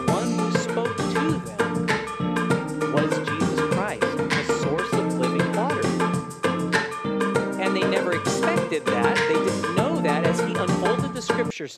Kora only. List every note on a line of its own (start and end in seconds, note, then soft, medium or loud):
0.09 0.21 A4 medium
0.39 0.51 A4 medium
0.55 0.65 C5 medium
0.69 0.81 A#4 medium
1.00 1.12 G4 medium
1.16 1.26 A4 medium
1.60 1.72 A#4 medium
1.90 2.13 A4 medium
2.51 2.63 A#4 medium
2.82 2.94 A#4 medium
2.98 3.08 D#5 medium
3.12 3.24 C5 medium
3.42 3.54 G4 medium
3.59 3.69 A#4 medium
3.72 3.84 C5 medium
4.02 4.15 C5 medium
4.19 4.29 A#4 medium
4.49 4.59 A#4 medium
4.63 4.75 C5 medium
4.93 5.06 A4 medium
5.24 5.36 A4 medium
5.40 5.50 C5 medium
5.54 5.66 A4 medium
5.84 5.97 G4 medium
6.01 6.11 A4 medium
6.45 6.57 C5 medium
6.75 6.98 A4 loud
7.36 7.48 A#4 medium
7.66 7.78 A#4 medium
7.83 7.93 D#5 medium
7.96 8.09 C5 medium
8.27 8.39 G4 medium
8.44 8.54 A#4 medium
8.57 8.69 C5 medium
8.88 9.04 C5 medium
9.04 9.34 A#4 medium
9.35 9.44 A#4 medium
9.48 9.60 C5 medium
9.78 9.91 A4 medium
10.09 10.21 A4 medium
10.25 10.35 C5 medium
10.39 10.51 A#4 medium
10.69 10.81 G4 medium
10.86 10.96 A4 medium
11.30 11.42 A#4 medium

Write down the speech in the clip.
one who spoke to them was Jesus Christ, the source of living water. And they never expected that. They didn't know that as he unfolded the scriptures